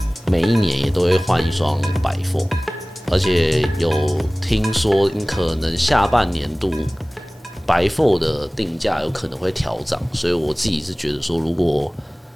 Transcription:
0.00 0.11 G#1 medium
0.00 shaker medium
0.16 open hi-hat medium
0.16 shaker soft
0.28 kick loud
0.28 shaker soft
0.43 cross-stick medium
0.43 open hi-hat soft
0.43 shaker soft
0.55 low woodblock medium
0.55 shaker medium
0.71 open hi-hat soft
0.71 shaker soft
0.84 1.21 F#2 loud
0.84 kick loud
0.84 shaker soft
1.00 open hi-hat soft
1.00 shaker soft
1.11 low woodblock medium
1.11 shaker medium
1.27 1.37 B2 medium
1.27 open hi-hat medium
1.27 shaker soft
1.39 2.47 F#2 medium
1.39 kick loud
1.39 cross-stick medium
1.39 shaker soft
1.55 open hi-hat soft
1.55 shaker soft
1.68 shaker medium
1.83 open hi-hat medium
1.83 low woodblock medium
1.83 shaker soft
1.96 kick loud
1.96 shaker soft
2.12 open hi-hat soft
2.12 shaker soft
2.24 shaker medium
2.39 open hi-hat medium
2.39 shaker soft
2.51 kick loud
2.51 low woodblock medium
2.51 shaker soft
2.68 cross-stick medium
2.68 shaker soft
2.80 shaker medium
2.96 open hi-hat medium
2.96 shaker soft
3.08 3.45 F#2 loud
3.08 kick loud
3.08 shaker soft
3.24 open hi-hat soft
3.24 low woodblock medium
3.24 shaker soft
3.36 shaker medium
3.52 3.61 B2 medium
3.52 open hi-hat medium
3.52 shaker soft
3.64 4.50 F#2 medium
3.64 kick loud
3.64 cross-stick medium
3.64 shaker soft
3.80 open hi-hat soft
3.80 shaker soft
3.91 low woodblock medium
3.91 shaker medium
4.08 open hi-hat medium
4.08 shaker soft
4.20 kick loud
4.20 shaker soft
4.36 open hi-hat soft
4.36 shaker soft
4.48 4.60 F#1 medium
4.48 shaker medium
4.64 open hi-hat medium
4.64 low woodblock medium
4.64 shaker soft
4.76 kick loud
4.76 shaker soft
4.92 cross-stick medium
4.92 shaker soft
5.04 shaker medium
5.20 open hi-hat medium
5.20 shaker soft
5.32 5.69 C#2 loud
5.32 kick loud
5.32 low woodblock medium
5.32 shaker soft
5.48 open hi-hat soft
5.48 shaker soft
5.61 shaker medium
5.76 5.85 E2 medium
5.76 open hi-hat medium
5.76 shaker soft
5.88 6.95 C#2 medium
5.88 kick loud
5.88 cross-stick medium
5.88 shaker soft
6.05 open hi-hat soft
6.05 low woodblock medium
6.05 shaker soft
6.17 shaker medium
6.32 open hi-hat medium
6.32 shaker soft
6.44 kick loud
6.44 shaker soft
6.60 open hi-hat soft
6.60 shaker soft
6.72 low woodblock medium
6.72 shaker medium
6.89 open hi-hat medium
6.89 shaker soft
7.00 kick loud
7.00 shaker soft
7.17 cross-stick medium
7.17 shaker soft
7.29 shaker medium
7.45 open hi-hat medium
7.45 low woodblock medium
7.45 shaker soft
7.57 7.94 C#2 loud
7.57 kick loud
7.57 shaker soft
7.73 open hi-hat soft
7.73 shaker soft
7.85 shaker medium
8.01 8.10 E2 medium
8.01 open hi-hat medium
8.01 shaker soft
8.13 8.98 C#2 medium
8.13 kick loud
8.13 cross-stick medium
8.13 low woodblock medium
8.13 shaker soft
8.29 open hi-hat soft
8.29 shaker soft
8.41 shaker medium
8.57 open hi-hat medium
8.57 shaker soft
8.69 kick loud
8.69 shaker soft
8.85 open hi-hat soft
8.85 low woodblock medium
8.85 shaker soft
8.97 9.09 G#1 medium
8.97 shaker medium
9.13 open hi-hat medium
9.13 shaker soft
9.25 9.76 G#1 medium
9.25 kick loud
9.25 shaker soft
9.41 cross-stick medium
9.41 open hi-hat soft
9.53 low woodblock medium
9.53 shaker medium
9.69 open hi-hat medium
9.69 shaker soft

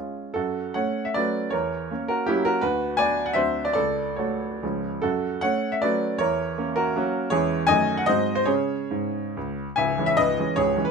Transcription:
0.00 0.32 G#3 soft
0.00 0.32 C#4 soft
0.00 0.32 F4 soft
0.34 0.74 F#2 medium
0.34 0.73 F#4 medium
0.34 0.75 A4 medium
0.74 1.12 A3 soft
0.74 1.12 C#4 soft
0.74 1.04 C#5 medium
0.74 1.06 F#5 medium
1.05 1.15 E5 medium
1.14 1.49 F#3 medium
1.14 1.49 A3 medium
1.14 1.49 C#4 medium
1.14 1.50 B4 medium
1.14 1.52 D5 medium
1.50 1.89 E2 medium
1.50 2.05 A#4 medium
1.50 2.08 C#5 medium
1.91 2.24 A#3 soft
1.91 2.25 C#4 medium
2.08 2.26 F#4 medium
2.08 2.27 A#4 loud
2.27 2.59 F#3 medium
2.27 2.59 A#3 medium
2.27 2.59 C#4 medium
2.27 2.44 E4 medium
2.27 2.45 G4 loud
2.45 2.61 F#4 medium
2.45 2.62 A#4 loud
2.61 2.98 D2 medium
2.61 2.96 F#4 medium
2.61 2.98 B4 loud
2.97 3.34 B3 medium
2.97 3.34 D4 medium
2.97 3.26 D5 medium
2.97 3.27 G#5 loud
3.26 3.36 F#5 medium
3.33 3.75 D2 medium
3.33 3.72 F#3 soft
3.33 3.73 C4 soft
3.33 3.73 D4 soft
3.33 3.64 C5 medium
3.33 3.65 E5 medium
3.65 3.72 D5 medium
3.73 4.18 C#2 medium
3.73 4.15 A4 medium
3.73 4.18 D5 medium
4.16 4.58 A3 soft
4.16 4.58 F#4 soft
4.16 4.59 A4 medium
4.16 4.61 C#5 medium
4.63 5.02 C#2 medium
4.63 4.99 F3 soft
4.63 5.00 G#3 soft
4.63 5.00 C#4 soft
5.02 5.43 F#2 medium
5.02 5.41 F#4 medium
5.02 5.43 A4 medium
5.41 5.80 A3 soft
5.41 5.80 C#4 medium
5.41 5.71 C#5 medium
5.41 5.73 F#5 loud
5.72 5.83 E5 medium
5.82 6.16 F#3 medium
5.82 6.17 A3 medium
5.82 6.17 C#4 medium
5.82 6.17 B4 medium
5.82 6.19 D5 medium
6.18 6.57 E2 medium
6.18 6.73 A#4 medium
6.18 6.77 C#5 loud
6.58 6.93 A#3 medium
6.58 6.93 C#4 medium
6.76 7.28 F#4 medium
6.76 7.32 A#4 loud
6.95 7.28 F#3 medium
6.95 7.29 A#3 medium
6.95 7.29 C#4 medium
7.30 7.68 E2 medium
7.30 7.65 E3 medium
7.30 7.65 G#3 medium
7.30 7.66 C#4 medium
7.30 7.66 G#4 medium
7.30 7.68 C#5 loud
7.67 8.07 F#2 medium
7.67 8.04 D#3 medium
7.67 8.05 A3 medium
7.67 8.05 C#4 medium
7.67 7.96 D#5 loud
7.67 7.97 G#5 loud
7.97 8.08 F#5 medium
8.06 8.47 G#2 medium
8.06 8.44 F#3 medium
8.06 8.45 G#3 medium
8.06 8.45 C4 medium
8.06 8.34 C5 medium
8.06 8.37 D#5 loud
8.35 8.47 C5 medium
8.46 8.78 C#3 medium
8.46 8.82 G#3 soft
8.46 8.82 C#4 medium
8.46 9.52 G#4 medium
8.46 9.56 C#5 medium
8.91 9.22 G#2 medium
9.37 9.66 C#2 medium
9.76 9.97 C#1 medium
9.76 9.97 C#2 medium
9.76 10.05 E5 medium
9.76 10.07 G#5 loud
9.98 10.16 E3 medium
9.98 10.17 G#3 medium
9.98 10.17 C#4 medium
10.06 10.17 E5 loud
10.17 10.38 C#1 medium
10.17 10.38 C#2 medium
10.17 10.54 B4 medium
10.17 10.57 D#5 loud
10.40 10.56 E3 soft
10.40 10.56 G#3 medium
10.40 10.57 C#4 medium
10.56 10.76 C#1 medium
10.56 10.75 C#2 medium
10.56 10.83 G#4 medium
10.56 10.85 C#5 loud
10.76 10.91 E3 medium
10.76 10.91 G#3 medium
10.76 10.91 C#4 medium
10.85 10.91 B4 medium

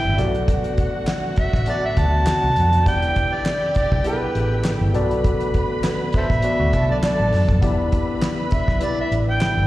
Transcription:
0.00 7.59 D3 medium
0.00 0.16 E3 medium
0.00 0.16 G3 medium
0.00 0.17 B3 medium
0.00 9.66 B3 medium
0.00 0.16 E4 medium
0.00 0.17 E4 medium
0.00 0.20 E4 medium
0.00 0.20 G4 medium
0.00 0.19 D5 medium
0.00 0.17 E5 medium
0.00 0.19 G5 loud
0.05 0.17 G1 medium
0.17 0.71 B1 medium
0.17 2.83 F#3 medium
0.17 2.83 A3 medium
0.17 1.25 B3 medium
0.17 1.25 F#4 medium
0.17 2.83 F#4 medium
0.17 2.82 F#4 medium
0.17 1.26 A4 medium
0.17 1.26 D5 medium
0.17 2.82 F#5 medium
0.17 snare soft
0.17 closed hi-hat medium
0.35 closed hi-hat soft
0.48 kick loud
0.48 closed hi-hat medium
0.64 closed hi-hat medium
0.78 kick medium
0.78 closed hi-hat medium
1.07 snare loud
1.07 clap medium
1.07 closed hi-hat medium
1.36 1.67 E5 medium
1.36 muted fingered electric bass stroke soft
1.36 kick medium
1.36 closed hi-hat medium
1.53 1.66 A1 medium
1.53 kick medium
1.53 snare soft
1.66 2.74 B3 medium
1.66 2.74 F#4 medium
1.66 2.75 A4 medium
1.66 2.75 D5 medium
1.66 closed hi-hat medium
1.70 1.84 D5 loud
1.86 2.00 E5 loud
1.97 2.23 D2 medium
1.97 2.87 A5 loud
1.97 kick medium
1.97 closed hi-hat medium
2.26 snare loud
2.26 clap medium
2.26 closed hi-hat medium
2.43 2.55 C2 medium
2.56 2.83 F2 medium
2.56 closed hi-hat medium
2.73 closed hi-hat medium
2.85 3.13 E1 loud
2.85 4.92 E3 medium
2.85 4.92 G3 medium
2.85 3.93 B3 medium
2.85 3.94 E4 medium
2.85 4.93 E4 medium
2.85 4.91 G4 medium
2.85 3.94 G4 medium
2.85 3.94 D5 medium
2.85 4.91 G5 medium
2.85 3.36 G5 loud
2.85 kick loud
2.85 closed hi-hat medium
3.02 closed hi-hat medium
3.16 kick medium
3.16 closed hi-hat medium
3.34 3.77 D5 loud
3.46 snare loud
3.46 clap medium
3.46 closed hi-hat medium
3.75 4.04 D5 medium
3.75 muted fingered electric bass stroke soft
3.75 kick medium
3.75 closed hi-hat medium
3.92 4.04 B1 medium
3.92 kick medium
4.04 4.92 B3 medium
4.04 4.94 E4 medium
4.04 4.95 G4 medium
4.04 4.13 G#4 medium
4.04 4.92 B4 medium
4.04 closed hi-hat medium
4.13 4.94 A4 medium
4.35 4.61 A1 medium
4.35 closed hi-hat medium
4.64 snare loud
4.64 clap medium
4.64 closed hi-hat medium
4.81 4.93 G1 medium
4.94 5.47 B1 medium
4.94 7.60 F#3 medium
4.94 7.60 A3 medium
4.94 6.02 B3 loud
4.94 6.02 F#4 medium
4.94 7.60 F#4 medium
4.94 6.02 A4 medium
4.94 6.70 B4 medium
4.94 6.03 D5 loud
4.94 6.70 B5 medium
4.94 closed hi-hat medium
5.11 closed hi-hat medium
5.24 kick loud
5.24 closed hi-hat medium
5.40 closed hi-hat medium
5.54 kick medium
5.54 closed hi-hat medium
5.84 snare loud
5.84 clap medium
5.84 closed hi-hat medium
6.13 muted fingered electric bass stroke soft
6.13 kick medium
6.13 closed hi-hat medium
6.17 6.26 A4 medium
6.17 6.26 C5 medium
6.17 6.87 E5 loud
6.30 6.42 A1 medium
6.30 kick medium
6.30 snare soft
6.42 7.51 B3 medium
6.42 7.51 F#4 medium
6.42 7.51 A4 medium
6.42 7.51 D5 medium
6.42 closed hi-hat medium
6.60 6.75 D2 medium
6.60 6.73 A3 medium
6.60 6.73 F#4 medium
6.73 6.89 C2 medium
6.73 6.89 E4 medium
6.73 7.61 A4 medium
6.73 7.61 A5 medium
6.73 kick medium
6.73 closed hi-hat medium
6.89 7.01 B1 medium
6.89 7.60 F#3 medium
6.89 7.59 D4 medium
6.89 6.97 D5 medium
7.03 7.47 D5 medium
7.03 snare loud
7.03 clap medium
7.03 closed hi-hat medium
7.20 7.31 A1 medium
7.33 7.47 F#2 medium
7.33 snare soft
7.33 open hi-hat medium
7.48 7.61 F2 medium
7.48 kick medium
7.48 closed hi-hat soft
7.61 7.89 E1 loud
7.61 9.66 D3 medium
7.61 9.66 E3 medium
7.61 9.66 G3 medium
7.61 8.69 B3 medium
7.61 9.66 E4 medium
7.61 8.70 E4 medium
7.61 8.70 G4 medium
7.61 9.66 B4 medium
7.61 8.71 D5 loud
7.61 9.66 B5 medium
7.61 kick loud
7.61 closed hi-hat medium
7.92 kick medium
7.92 closed hi-hat medium
8.22 snare loud
8.22 clap medium
8.22 closed hi-hat medium
8.51 8.86 E5 medium
8.51 muted fingered electric bass stroke soft
8.51 kick medium
8.51 closed hi-hat medium
8.68 8.80 B1 medium
8.68 kick medium
8.68 snare soft
8.81 9.66 B3 medium
8.81 9.66 E4 medium
8.81 9.66 G4 medium
8.81 9.66 D5 medium
8.81 8.99 D5 loud
8.81 closed hi-hat medium
9.01 9.14 E5 medium
9.11 9.38 A1 medium
9.11 closed hi-hat medium
9.30 9.66 G5 loud
9.41 snare loud
9.41 clap medium
9.41 closed hi-hat medium
9.57 9.66 G1 medium

